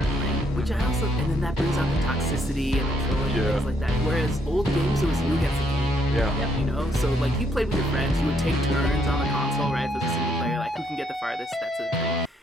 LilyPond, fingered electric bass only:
\new Staff \with { instrumentName = "Fingered electric bass" } { \clef bass \time 4/4 \key cis \minor \tempo 4 = 78 cis,,8 cis,,8 b,,8 cis,,8 cis,,8 e,,8 cis,,8 cis,,8 | cis,,8 cis,,8 b,,8 cis,,8 cis,,8 e,,8 cis,4 | cis,,8 cis,,8 b,,8 cis,,8 cis,,8 e,,8 cis,4 | r1 | }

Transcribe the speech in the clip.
are playing, which Mm-hmm. I also, and then that brings out the toxicity and the trolling and things like that. Mm. Whereas old games, it was you against the game. yeah. Yep. You know, so like you played with your friends, you would take turns on the console, right? If it was a single Mm-hmm. player, like who can get the farthest, that's the thing.